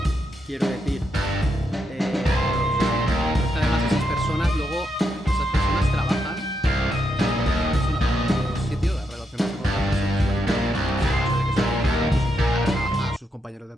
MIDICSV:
0, 0, Header, 1, 5, 480
1, 0, Start_track
1, 0, Key_signature, -3, "minor"
1, 0, Tempo, 548446
1, 42, Time_signature, 4, 2, 24, 8
1, 11520, End_track
2, 0, Start_track
2, 0, Title_t, "Lead electric guitar"
2, 0, Program_c, 0, 29
2, 1976, Note_on_c, 0, 72, 77
2, 2690, Note_off_c, 0, 72, 0
2, 2693, Note_on_c, 0, 70, 76
2, 3413, Note_off_c, 0, 70, 0
2, 3416, Note_on_c, 0, 72, 91
2, 3873, Note_off_c, 0, 72, 0
2, 3877, Note_on_c, 0, 75, 101
2, 4332, Note_off_c, 0, 75, 0
2, 4609, Note_on_c, 0, 72, 76
2, 4849, Note_off_c, 0, 72, 0
2, 4859, Note_on_c, 0, 72, 94
2, 5085, Note_off_c, 0, 72, 0
2, 5089, Note_on_c, 0, 75, 94
2, 5337, Note_on_c, 0, 79, 103
2, 5340, Note_off_c, 0, 75, 0
2, 5581, Note_off_c, 0, 79, 0
2, 5592, Note_on_c, 0, 79, 85
2, 5829, Note_off_c, 0, 79, 0
2, 5833, Note_on_c, 0, 77, 102
2, 6045, Note_on_c, 0, 75, 84
2, 6071, Note_off_c, 0, 77, 0
2, 7454, Note_off_c, 0, 75, 0
2, 9643, Note_on_c, 0, 72, 88
2, 10177, Note_off_c, 0, 72, 0
2, 10177, Note_on_c, 0, 70, 88
2, 10348, Note_off_c, 0, 70, 0
2, 10352, Note_on_c, 0, 70, 78
2, 11073, Note_off_c, 0, 70, 0
2, 11077, Note_on_c, 0, 72, 89
2, 11520, Note_off_c, 0, 72, 0
2, 11520, End_track
3, 0, Start_track
3, 0, Title_t, "Overdriven electric guitar"
3, 0, Program_c, 1, 29
3, 998, Note_on_c, 1, 43, 91
3, 1235, Note_off_c, 1, 43, 0
3, 1251, Note_on_c, 1, 36, 58
3, 1441, Note_off_c, 1, 36, 0
3, 1971, Note_on_c, 1, 36, 103
3, 2203, Note_off_c, 1, 36, 0
3, 2213, Note_on_c, 1, 36, 65
3, 2403, Note_off_c, 1, 36, 0
3, 2447, Note_on_c, 1, 46, 90
3, 2675, Note_off_c, 1, 46, 0
3, 2679, Note_on_c, 1, 39, 89
3, 2918, Note_off_c, 1, 39, 0
3, 2933, Note_on_c, 1, 36, 64
3, 3124, Note_off_c, 1, 36, 0
3, 3167, Note_on_c, 1, 46, 90
3, 3402, Note_off_c, 1, 46, 0
3, 3408, Note_on_c, 1, 36, 63
3, 3603, Note_off_c, 1, 36, 0
3, 3648, Note_on_c, 1, 36, 57
3, 3843, Note_off_c, 1, 36, 0
3, 4847, Note_on_c, 1, 43, 101
3, 5084, Note_off_c, 1, 43, 0
3, 5094, Note_on_c, 1, 36, 68
3, 5287, Note_off_c, 1, 36, 0
3, 5816, Note_on_c, 1, 36, 103
3, 6039, Note_off_c, 1, 36, 0
3, 6049, Note_on_c, 1, 36, 72
3, 6244, Note_off_c, 1, 36, 0
3, 6289, Note_on_c, 1, 46, 90
3, 6525, Note_off_c, 1, 46, 0
3, 6534, Note_on_c, 1, 39, 88
3, 6767, Note_off_c, 1, 39, 0
3, 6774, Note_on_c, 1, 36, 74
3, 6966, Note_off_c, 1, 36, 0
3, 7009, Note_on_c, 1, 46, 93
3, 7244, Note_off_c, 1, 46, 0
3, 7256, Note_on_c, 1, 36, 66
3, 7447, Note_off_c, 1, 36, 0
3, 7486, Note_on_c, 1, 36, 61
3, 7682, Note_off_c, 1, 36, 0
3, 8442, Note_on_c, 1, 43, 83
3, 9157, Note_off_c, 1, 43, 0
3, 9161, Note_on_c, 1, 46, 92
3, 9392, Note_off_c, 1, 46, 0
3, 9395, Note_on_c, 1, 36, 82
3, 9634, Note_off_c, 1, 36, 0
3, 9643, Note_on_c, 1, 36, 102
3, 9866, Note_off_c, 1, 36, 0
3, 9877, Note_on_c, 1, 36, 65
3, 10073, Note_off_c, 1, 36, 0
3, 10121, Note_on_c, 1, 46, 92
3, 10355, Note_off_c, 1, 46, 0
3, 10360, Note_on_c, 1, 39, 91
3, 10590, Note_off_c, 1, 39, 0
3, 10593, Note_on_c, 1, 36, 61
3, 10789, Note_off_c, 1, 36, 0
3, 10840, Note_on_c, 1, 46, 99
3, 11072, Note_off_c, 1, 46, 0
3, 11075, Note_on_c, 1, 36, 65
3, 11269, Note_off_c, 1, 36, 0
3, 11304, Note_on_c, 1, 36, 56
3, 11503, Note_off_c, 1, 36, 0
3, 11520, End_track
4, 0, Start_track
4, 0, Title_t, "Picked electric bass"
4, 0, Program_c, 2, 34
4, 1009, Note_on_c, 2, 31, 76
4, 1231, Note_off_c, 2, 31, 0
4, 1254, Note_on_c, 2, 24, 73
4, 1474, Note_off_c, 2, 24, 0
4, 1974, Note_on_c, 2, 24, 81
4, 2195, Note_off_c, 2, 24, 0
4, 2213, Note_on_c, 2, 24, 68
4, 2435, Note_off_c, 2, 24, 0
4, 2441, Note_on_c, 2, 34, 89
4, 2669, Note_off_c, 2, 34, 0
4, 2701, Note_on_c, 2, 27, 75
4, 2920, Note_off_c, 2, 27, 0
4, 2938, Note_on_c, 2, 24, 72
4, 3159, Note_off_c, 2, 24, 0
4, 3171, Note_on_c, 2, 34, 80
4, 3395, Note_off_c, 2, 34, 0
4, 3407, Note_on_c, 2, 24, 80
4, 3633, Note_off_c, 2, 24, 0
4, 3642, Note_on_c, 2, 24, 69
4, 3871, Note_off_c, 2, 24, 0
4, 4854, Note_on_c, 2, 31, 81
4, 5078, Note_off_c, 2, 31, 0
4, 5095, Note_on_c, 2, 24, 73
4, 5319, Note_off_c, 2, 24, 0
4, 5814, Note_on_c, 2, 24, 86
4, 6038, Note_off_c, 2, 24, 0
4, 6059, Note_on_c, 2, 24, 65
4, 6280, Note_off_c, 2, 24, 0
4, 6292, Note_on_c, 2, 34, 91
4, 6517, Note_off_c, 2, 34, 0
4, 6531, Note_on_c, 2, 27, 75
4, 6756, Note_off_c, 2, 27, 0
4, 6771, Note_on_c, 2, 24, 70
4, 6996, Note_off_c, 2, 24, 0
4, 7012, Note_on_c, 2, 34, 85
4, 7236, Note_off_c, 2, 34, 0
4, 7256, Note_on_c, 2, 24, 79
4, 7478, Note_off_c, 2, 24, 0
4, 7491, Note_on_c, 2, 24, 75
4, 7715, Note_off_c, 2, 24, 0
4, 8442, Note_on_c, 2, 31, 75
4, 9129, Note_off_c, 2, 31, 0
4, 9164, Note_on_c, 2, 34, 89
4, 9389, Note_off_c, 2, 34, 0
4, 9414, Note_on_c, 2, 24, 87
4, 9634, Note_off_c, 2, 24, 0
4, 9646, Note_on_c, 2, 24, 86
4, 9869, Note_off_c, 2, 24, 0
4, 9886, Note_on_c, 2, 24, 63
4, 10108, Note_off_c, 2, 24, 0
4, 10120, Note_on_c, 2, 34, 86
4, 10345, Note_off_c, 2, 34, 0
4, 10367, Note_on_c, 2, 27, 79
4, 10588, Note_off_c, 2, 27, 0
4, 10607, Note_on_c, 2, 24, 72
4, 10827, Note_off_c, 2, 24, 0
4, 10846, Note_on_c, 2, 34, 87
4, 11066, Note_off_c, 2, 34, 0
4, 11070, Note_on_c, 2, 24, 71
4, 11297, Note_off_c, 2, 24, 0
4, 11322, Note_on_c, 2, 24, 77
4, 11520, Note_off_c, 2, 24, 0
4, 11520, End_track
5, 0, Start_track
5, 0, Title_t, "Drums"
5, 42, Note_on_c, 9, 46, 67
5, 46, Note_on_c, 9, 36, 93
5, 129, Note_off_c, 9, 46, 0
5, 134, Note_off_c, 9, 36, 0
5, 285, Note_on_c, 9, 46, 50
5, 373, Note_off_c, 9, 46, 0
5, 529, Note_on_c, 9, 46, 63
5, 541, Note_on_c, 9, 38, 100
5, 616, Note_off_c, 9, 46, 0
5, 628, Note_off_c, 9, 38, 0
5, 765, Note_on_c, 9, 46, 47
5, 771, Note_on_c, 9, 36, 80
5, 853, Note_off_c, 9, 46, 0
5, 859, Note_off_c, 9, 36, 0
5, 892, Note_on_c, 9, 36, 71
5, 980, Note_off_c, 9, 36, 0
5, 1004, Note_on_c, 9, 46, 56
5, 1012, Note_on_c, 9, 36, 78
5, 1091, Note_off_c, 9, 46, 0
5, 1099, Note_off_c, 9, 36, 0
5, 1245, Note_on_c, 9, 46, 45
5, 1252, Note_on_c, 9, 36, 81
5, 1333, Note_off_c, 9, 46, 0
5, 1339, Note_off_c, 9, 36, 0
5, 1505, Note_on_c, 9, 38, 54
5, 1592, Note_off_c, 9, 38, 0
5, 1746, Note_on_c, 9, 38, 77
5, 1834, Note_off_c, 9, 38, 0
5, 1867, Note_on_c, 9, 38, 81
5, 1955, Note_off_c, 9, 38, 0
5, 1977, Note_on_c, 9, 36, 99
5, 1979, Note_on_c, 9, 46, 53
5, 2064, Note_off_c, 9, 36, 0
5, 2067, Note_off_c, 9, 46, 0
5, 2216, Note_on_c, 9, 46, 41
5, 2304, Note_off_c, 9, 46, 0
5, 2452, Note_on_c, 9, 46, 61
5, 2465, Note_on_c, 9, 38, 108
5, 2540, Note_off_c, 9, 46, 0
5, 2552, Note_off_c, 9, 38, 0
5, 2695, Note_on_c, 9, 46, 48
5, 2696, Note_on_c, 9, 36, 89
5, 2782, Note_off_c, 9, 46, 0
5, 2783, Note_off_c, 9, 36, 0
5, 2932, Note_on_c, 9, 46, 63
5, 2935, Note_on_c, 9, 36, 100
5, 3020, Note_off_c, 9, 46, 0
5, 3022, Note_off_c, 9, 36, 0
5, 3174, Note_on_c, 9, 36, 81
5, 3175, Note_on_c, 9, 46, 50
5, 3261, Note_off_c, 9, 36, 0
5, 3263, Note_off_c, 9, 46, 0
5, 3413, Note_on_c, 9, 46, 69
5, 3425, Note_on_c, 9, 38, 99
5, 3500, Note_off_c, 9, 46, 0
5, 3513, Note_off_c, 9, 38, 0
5, 3652, Note_on_c, 9, 46, 49
5, 3739, Note_off_c, 9, 46, 0
5, 3888, Note_on_c, 9, 46, 65
5, 3889, Note_on_c, 9, 36, 107
5, 3976, Note_off_c, 9, 46, 0
5, 3977, Note_off_c, 9, 36, 0
5, 4133, Note_on_c, 9, 46, 49
5, 4221, Note_off_c, 9, 46, 0
5, 4369, Note_on_c, 9, 46, 64
5, 4381, Note_on_c, 9, 38, 102
5, 4457, Note_off_c, 9, 46, 0
5, 4469, Note_off_c, 9, 38, 0
5, 4611, Note_on_c, 9, 36, 90
5, 4616, Note_on_c, 9, 46, 56
5, 4699, Note_off_c, 9, 36, 0
5, 4703, Note_off_c, 9, 46, 0
5, 4851, Note_on_c, 9, 36, 93
5, 4854, Note_on_c, 9, 46, 63
5, 4939, Note_off_c, 9, 36, 0
5, 4941, Note_off_c, 9, 46, 0
5, 5089, Note_on_c, 9, 46, 53
5, 5090, Note_on_c, 9, 36, 89
5, 5177, Note_off_c, 9, 36, 0
5, 5177, Note_off_c, 9, 46, 0
5, 5331, Note_on_c, 9, 46, 63
5, 5343, Note_on_c, 9, 38, 100
5, 5419, Note_off_c, 9, 46, 0
5, 5431, Note_off_c, 9, 38, 0
5, 5574, Note_on_c, 9, 46, 45
5, 5662, Note_off_c, 9, 46, 0
5, 5807, Note_on_c, 9, 46, 56
5, 5810, Note_on_c, 9, 36, 95
5, 5895, Note_off_c, 9, 46, 0
5, 5898, Note_off_c, 9, 36, 0
5, 6051, Note_on_c, 9, 46, 47
5, 6139, Note_off_c, 9, 46, 0
5, 6295, Note_on_c, 9, 46, 54
5, 6307, Note_on_c, 9, 38, 95
5, 6383, Note_off_c, 9, 46, 0
5, 6395, Note_off_c, 9, 38, 0
5, 6529, Note_on_c, 9, 36, 79
5, 6530, Note_on_c, 9, 46, 49
5, 6617, Note_off_c, 9, 36, 0
5, 6617, Note_off_c, 9, 46, 0
5, 6769, Note_on_c, 9, 36, 100
5, 6769, Note_on_c, 9, 46, 63
5, 6856, Note_off_c, 9, 46, 0
5, 6857, Note_off_c, 9, 36, 0
5, 7009, Note_on_c, 9, 36, 81
5, 7011, Note_on_c, 9, 46, 50
5, 7096, Note_off_c, 9, 36, 0
5, 7099, Note_off_c, 9, 46, 0
5, 7248, Note_on_c, 9, 46, 61
5, 7260, Note_on_c, 9, 38, 107
5, 7335, Note_off_c, 9, 46, 0
5, 7348, Note_off_c, 9, 38, 0
5, 7486, Note_on_c, 9, 46, 52
5, 7573, Note_off_c, 9, 46, 0
5, 7728, Note_on_c, 9, 36, 95
5, 7728, Note_on_c, 9, 46, 68
5, 7815, Note_off_c, 9, 46, 0
5, 7816, Note_off_c, 9, 36, 0
5, 7970, Note_on_c, 9, 46, 49
5, 8058, Note_off_c, 9, 46, 0
5, 8210, Note_on_c, 9, 46, 67
5, 8222, Note_on_c, 9, 38, 98
5, 8298, Note_off_c, 9, 46, 0
5, 8310, Note_off_c, 9, 38, 0
5, 8441, Note_on_c, 9, 46, 54
5, 8445, Note_on_c, 9, 36, 87
5, 8529, Note_off_c, 9, 46, 0
5, 8533, Note_off_c, 9, 36, 0
5, 8566, Note_on_c, 9, 36, 73
5, 8653, Note_off_c, 9, 36, 0
5, 8685, Note_on_c, 9, 46, 57
5, 8686, Note_on_c, 9, 36, 78
5, 8773, Note_off_c, 9, 46, 0
5, 8774, Note_off_c, 9, 36, 0
5, 8926, Note_on_c, 9, 36, 85
5, 8927, Note_on_c, 9, 46, 47
5, 9013, Note_off_c, 9, 36, 0
5, 9015, Note_off_c, 9, 46, 0
5, 9169, Note_on_c, 9, 46, 61
5, 9181, Note_on_c, 9, 38, 99
5, 9256, Note_off_c, 9, 46, 0
5, 9269, Note_off_c, 9, 38, 0
5, 9409, Note_on_c, 9, 46, 48
5, 9497, Note_off_c, 9, 46, 0
5, 9645, Note_on_c, 9, 36, 97
5, 9648, Note_on_c, 9, 46, 60
5, 9732, Note_off_c, 9, 36, 0
5, 9736, Note_off_c, 9, 46, 0
5, 9885, Note_on_c, 9, 46, 45
5, 9973, Note_off_c, 9, 46, 0
5, 10120, Note_on_c, 9, 46, 61
5, 10132, Note_on_c, 9, 38, 105
5, 10207, Note_off_c, 9, 46, 0
5, 10219, Note_off_c, 9, 38, 0
5, 10365, Note_on_c, 9, 36, 86
5, 10368, Note_on_c, 9, 46, 47
5, 10452, Note_off_c, 9, 36, 0
5, 10455, Note_off_c, 9, 46, 0
5, 10604, Note_on_c, 9, 36, 102
5, 10606, Note_on_c, 9, 46, 57
5, 10692, Note_off_c, 9, 36, 0
5, 10694, Note_off_c, 9, 46, 0
5, 10844, Note_on_c, 9, 36, 81
5, 10849, Note_on_c, 9, 46, 45
5, 10932, Note_off_c, 9, 36, 0
5, 10937, Note_off_c, 9, 46, 0
5, 11080, Note_on_c, 9, 46, 63
5, 11092, Note_on_c, 9, 38, 96
5, 11167, Note_off_c, 9, 46, 0
5, 11180, Note_off_c, 9, 38, 0
5, 11324, Note_on_c, 9, 46, 49
5, 11412, Note_off_c, 9, 46, 0
5, 11520, End_track
0, 0, End_of_file